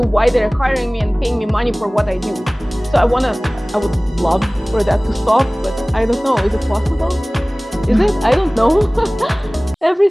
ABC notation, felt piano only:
X:1
M:4/4
L:1/16
Q:"Swing 16ths" 1/4=123
K:F#dor
V:1 name="Felt piano"
[E,F,A,CF] z [E,F,A,CF] z2 [E,F,A,CF] z2 [E,F,A,CF] [E,F,A,CF] [E,F,A,CA] z2 [E,F,A,CG] [F,G,B,DG]2- | [F,G,B,DG]2 [F,G,B,DG] z2 [F,G,B,DG] z2 [F,G,B,DG] [F,G,B,DG]3 [F,G,B,DG]2 z [=G,A,^B,EA]- | [=G,A,^B,EA] z [G,A,=CEA] z2 [G,A,CEA] z2 [G,A,CEA] [G,A,CEA]3 [G,A,CEA]2 z [=B,^CE^Gc]- | [B,CEGc] z [B,CEGc] z2 [B,CEGc] z2 [B,CEGc] [B,CEGc]3 [B,CEGc]2 z [E,F,A,CF]- |
[E,F,A,CF] z [E,F,A,CF] z2 [E,F,A,CF] z2 [E,F,A,CF] [E,F,A,CF] [E,F,A,CA] z2 [E,F,A,CG] [F,G,B,DG]2 |]